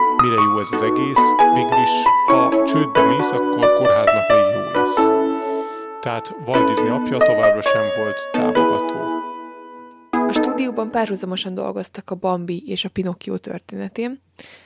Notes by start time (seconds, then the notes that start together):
Already playing: B3 D#4 F#4 A4 B5
0.19 D#6
0.38 C#6
0.73 B3 D#4 F#4 A4
1.16 B3 D#4 F#4 A4 B5
1.39 B3 E4 G#4 B4 G#5
1.72 A5
2.06 B5
2.28 C#4 E4 A4 C#5 C#6
2.52 C#4 E4 A4 C#5
2.95 C#4 E4 A4 B4 C#5
3.19 D4 F#4 B4
3.63 D5
3.85 D5
4.07 E5
4.30 D5
4.74 D4 F#4 B4
4.97 C#4 E4 A4
6.54 C#4 E4 A4 B4
6.77 B3 D#4 A4
7.21 D#5
7.43 D#5
7.66 C#5
8.34 B3 D#4 A4
8.55 B3 E4 G#4 B4
10.13 B3 E4 G#4
10.36 B3 D#4 A4